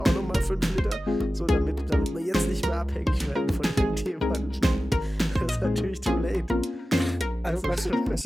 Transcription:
0.05 0.32 G#1 medium
0.05 0.32 G#3 medium
0.05 0.32 C4 medium
0.05 0.32 F4 medium
0.05 0.32 G#4 medium
0.05 0.17 C5 medium
0.05 kick loud
0.05 snare loud
0.34 0.80 F1 loud
0.34 0.45 A#4 medium
0.34 kick loud
0.34 closed hi-hat medium
0.34 high bongo medium
0.63 snare loud
0.78 1.16 G1 medium
0.78 0.88 C5 medium
0.78 kick medium
0.91 1.33 D#5 medium
0.91 closed hi-hat medium
1.06 1.25 G#3 medium
1.06 1.25 C4 medium
1.06 1.26 F4 medium
1.06 1.26 G#4 medium
1.20 1.46 G#1 medium
1.20 low bongo medium
1.48 1.88 C#2 loud
1.48 1.69 G#3 loud
1.48 1.69 C#4 medium
1.48 1.69 F4 medium
1.48 1.69 G#4 loud
1.48 kick loud
1.48 closed hi-hat medium
1.48 high bongo medium
1.77 high bongo medium
1.92 2.05 C#2 loud
1.92 2.31 G#3 medium
1.92 2.31 C#4 medium
1.92 2.31 F4 medium
1.92 2.31 G#4 medium
1.92 2.02 A#4 medium
1.92 kick loud
2.06 closed hi-hat medium
2.34 2.60 G#1 loud
2.34 2.61 G#3 medium
2.34 2.61 C#4 medium
2.34 2.61 F4 medium
2.34 2.61 G#4 medium
2.34 2.45 C5 medium
2.34 snare loud
2.63 3.03 C#2 loud
2.63 2.74 A#4 medium
2.63 closed hi-hat medium
2.63 high bongo medium
3.07 3.33 C2 medium
3.07 3.16 C5 medium
3.07 kick medium
3.20 snare medium
3.20 closed hi-hat medium
3.35 3.54 G#3 medium
3.35 3.54 C#4 medium
3.35 3.54 F4 medium
3.35 3.54 G#4 medium
3.35 3.45 A#4 medium
3.49 3.63 A#1 medium
3.49 kick medium
3.49 low bongo medium
3.64 3.74 G#4 medium
3.64 snare loud
3.77 4.03 G#1 loud
3.77 3.97 G#3 loud
3.77 3.97 C4 medium
3.77 3.97 D#4 medium
3.77 3.98 G#4 loud
3.77 3.97 G#4 loud
3.77 kick loud
3.77 closed hi-hat medium
3.77 high bongo medium
4.06 high bongo medium
4.21 4.59 C2 medium
4.21 4.60 G#3 medium
4.21 4.60 C4 medium
4.21 4.60 D#4 medium
4.21 4.60 G#4 medium
4.21 4.31 A#4 medium
4.35 closed hi-hat medium
4.63 4.89 C2 medium
4.63 4.89 G#3 medium
4.63 4.89 C4 medium
4.63 4.89 D#4 medium
4.63 4.90 G#4 medium
4.63 4.74 C5 medium
4.63 kick loud
4.63 snare loud
4.92 5.37 G#1 loud
4.92 5.03 A#4 medium
4.92 kick loud
4.92 closed hi-hat medium
4.92 high bongo medium
5.20 snare loud
5.35 5.79 A#1 loud
5.35 5.45 C5 medium
5.35 kick medium
5.49 5.90 D#5 medium
5.49 closed hi-hat medium
5.64 5.83 G#3 medium
5.64 5.83 C4 medium
5.64 5.83 D#4 medium
5.64 5.83 G#4 medium
5.78 6.03 C2 medium
5.78 low bongo medium
6.05 6.46 A#1 loud
6.05 6.26 A#3 medium
6.05 6.26 C4 medium
6.05 6.26 C#4 medium
6.05 6.26 F4 loud
6.05 6.26 G#4 loud
6.05 closed hi-hat medium
6.05 high bongo medium
6.35 high bongo medium
6.49 6.62 A#1 loud
6.49 6.88 A#3 medium
6.49 6.88 C4 medium
6.49 6.89 C#4 medium
6.49 6.89 F4 medium
6.49 6.59 A#4 medium
6.49 high bongo medium
6.63 closed hi-hat medium
6.91 7.22 F2 medium
6.91 7.18 A#3 medium
6.91 7.18 C4 medium
6.91 7.18 C#4 medium
6.91 7.18 F4 medium
6.91 7.03 C5 medium
6.91 snare loud
7.20 7.60 A#1 loud
7.20 7.31 A#4 medium
7.20 closed hi-hat medium
7.20 high bongo medium
7.49 high bongo medium
7.64 7.90 G#1 medium
7.64 7.74 C5 medium
7.64 high bongo medium
7.78 cross-stick medium
7.78 closed hi-hat medium
7.92 8.11 A#3 medium
7.92 8.11 C4 medium
7.92 8.12 C#4 medium
7.92 8.12 F4 medium
7.92 8.02 A#4 medium
8.06 8.20 G1 medium
8.06 low bongo medium

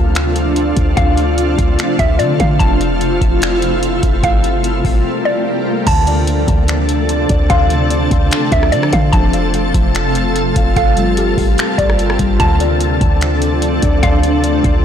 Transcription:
0.00 0.73 D2 loud
0.00 5.83 C3 medium
0.00 4.19 F3 medium
0.00 5.83 A3 medium
0.00 2.57 D4 medium
0.00 5.83 F4 medium
0.00 0.11 A5 loud
0.15 finger snap loud
0.15 closed hi-hat medium
0.36 closed hi-hat medium
0.56 closed hi-hat medium
0.77 0.96 D2 loud
0.77 kick medium
0.77 closed hi-hat medium
0.97 1.56 D2 loud
0.97 1.35 F5 loud
0.97 kick loud
0.97 closed hi-hat medium
1.17 closed hi-hat medium
1.38 closed hi-hat medium
1.58 1.78 D2 loud
1.58 kick medium
1.58 closed hi-hat medium
1.79 finger snap loud
1.79 closed hi-hat medium
1.99 2.21 D2 loud
1.99 2.18 E5 medium
1.99 kick loud
1.99 closed hi-hat medium
2.19 2.39 D3 loud
2.19 2.39 D5 medium
2.19 closed hi-hat medium
2.40 2.59 D3 loud
2.40 2.59 F5 medium
2.40 kick medium
2.40 closed hi-hat medium
2.59 3.19 F1 loud
2.59 4.22 E4 medium
2.59 3.37 A5 loud
2.59 kick loud
2.59 closed hi-hat medium
2.81 closed hi-hat medium
3.01 closed hi-hat medium
3.21 4.00 F1 loud
3.21 kick medium
3.21 closed hi-hat medium
3.42 finger snap loud
3.42 closed hi-hat medium
3.62 closed hi-hat medium
3.83 closed hi-hat medium
4.03 4.23 F1 loud
4.03 kick medium
4.03 closed hi-hat medium
4.23 4.82 G1 loud
4.23 5.85 G3 medium
4.23 5.85 A#3 medium
4.23 4.62 F5 medium
4.23 kick loud
4.23 closed hi-hat medium
4.44 closed hi-hat medium
4.64 closed hi-hat medium
4.85 5.04 G1 loud
4.85 kick medium
4.85 open hi-hat soft
5.25 5.83 D5 medium
5.86 6.45 D2 loud
5.86 10.73 C3 medium
5.86 6.47 D3 medium
5.86 10.73 F3 medium
5.86 10.73 A3 medium
5.86 9.10 D4 medium
5.86 14.85 A4 medium
5.86 6.64 A5 loud
5.86 kick loud
5.86 closed hi-hat medium
5.86 crash loud
6.07 7.28 D5 medium
6.07 closed hi-hat medium
6.27 closed hi-hat medium
6.48 7.26 D2 loud
6.48 7.69 D3 medium
6.48 kick medium
6.48 closed hi-hat medium
6.68 finger snap loud
6.68 closed hi-hat medium
6.89 closed hi-hat medium
7.09 closed hi-hat medium
7.29 7.49 D2 loud
7.29 7.89 D5 medium
7.29 kick medium
7.29 closed hi-hat medium
7.50 8.09 D2 loud
7.50 7.88 F5 loud
7.50 8.72 C6 loud
7.50 kick loud
7.50 closed hi-hat medium
7.70 8.92 D3 medium
7.70 closed hi-hat medium
7.90 9.13 D5 medium
7.90 closed hi-hat medium
8.11 8.31 D2 loud
8.11 kick medium
8.11 closed hi-hat medium
8.31 finger snap loud
8.31 closed hi-hat medium
8.52 8.74 D2 loud
8.52 8.72 E5 medium
8.52 kick loud
8.52 closed hi-hat medium
8.63 cross-stick medium
8.72 8.92 D3 loud
8.72 8.92 D5 medium
8.72 closed hi-hat medium
8.83 cross-stick loud
8.93 9.12 D3 loud
8.93 9.13 D3 medium
8.93 9.12 F5 medium
8.93 kick medium
8.93 closed hi-hat medium
9.13 9.72 F1 loud
9.13 9.73 F3 medium
9.13 10.75 F4 medium
9.13 9.90 A5 loud
9.13 kick loud
9.13 closed hi-hat medium
9.33 10.56 F5 medium
9.33 closed hi-hat medium
9.54 closed hi-hat medium
9.74 10.53 F1 loud
9.74 10.77 F3 medium
9.74 kick medium
9.74 closed hi-hat medium
9.95 finger snap loud
9.95 closed hi-hat medium
10.15 closed hi-hat medium
10.36 closed hi-hat medium
10.56 10.76 F1 loud
10.56 10.77 F5 medium
10.56 kick medium
10.56 closed hi-hat medium
10.76 11.35 G1 loud
10.76 14.85 C3 medium
10.76 12.38 G3 medium
10.76 12.38 A#3 medium
10.76 12.38 F4 medium
10.76 11.99 A4 loud
10.76 11.15 F5 loud
10.76 kick loud
10.76 closed hi-hat medium
10.97 12.18 G3 medium
10.97 closed hi-hat medium
11.17 12.40 G4 medium
11.17 closed hi-hat medium
11.38 11.57 G1 loud
11.38 kick medium
11.38 open hi-hat soft
11.58 finger snap loud
11.58 closed hi-hat medium
11.78 12.18 G1 loud
11.78 12.36 D5 medium
11.78 kick loud
11.78 closed hi-hat medium
11.90 cross-stick medium
11.99 closed hi-hat medium
12.10 cross-stick loud
12.19 12.39 G1 loud
12.19 12.40 G3 medium
12.19 kick medium
12.19 closed hi-hat medium
12.39 12.98 D2 loud
12.39 13.00 D3 medium
12.39 14.85 F3 medium
12.39 14.85 A3 medium
12.39 14.85 D4 medium
12.39 13.17 A5 loud
12.39 kick loud
12.39 closed hi-hat medium
12.60 13.81 D5 medium
12.60 closed hi-hat medium
12.81 closed hi-hat medium
13.01 13.79 D2 loud
13.01 14.22 D3 medium
13.01 kick medium
13.01 closed hi-hat medium
13.21 finger snap loud
13.21 closed hi-hat medium
13.42 closed hi-hat medium
13.62 closed hi-hat medium
13.82 14.02 D2 loud
13.82 14.42 D5 medium
13.82 kick medium
13.82 closed hi-hat medium
14.03 14.62 D2 loud
14.03 14.41 F5 loud
14.03 14.85 C6 loud
14.03 kick loud
14.03 closed hi-hat medium
14.23 14.85 D3 medium
14.23 closed hi-hat medium
14.44 14.85 D5 medium
14.44 closed hi-hat medium
14.64 14.84 D2 loud
14.64 kick medium
14.64 closed hi-hat medium

